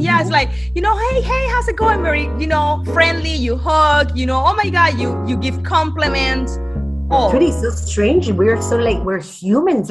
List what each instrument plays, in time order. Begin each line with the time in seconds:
Already playing: tine electric piano A#2
0.41 tine electric piano B1
1.11 tine electric piano A#1
1.70 tine electric piano D2
1.81 tine electric piano D2, grand piano G#3 B3 D4 A#4
2.52 tine electric piano F2
2.87 grand piano G#3 B3 D4 A#4
3.23 tine electric piano D2
3.93 tine electric piano D#2
4.52 tine electric piano F#2
4.64 tine electric piano F#2
4.98 grand piano F3 C#4 F4 G#4
5.05 grand piano F#3
5.35 tine electric piano F2
6.04 tine electric piano B1, grand piano F#3 C#4 F4 A#4
6.76 tine electric piano C#2
7.11 grand piano E3 C#4 D#4 B4
7.34 tine electric piano D#2
7.47 tine electric piano D#2
8.17 tine electric piano F#2
8.51 grand piano F#3 A#3 E4 G#4
8.88 tine electric piano A#1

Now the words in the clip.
Yeah, it's mm-hmm. like, you know, hey, hey, how's it going? Very, you know, friendly, you hug, you know, oh my God, you you give compliments. Oh, pretty so strange. We're so like we're humans.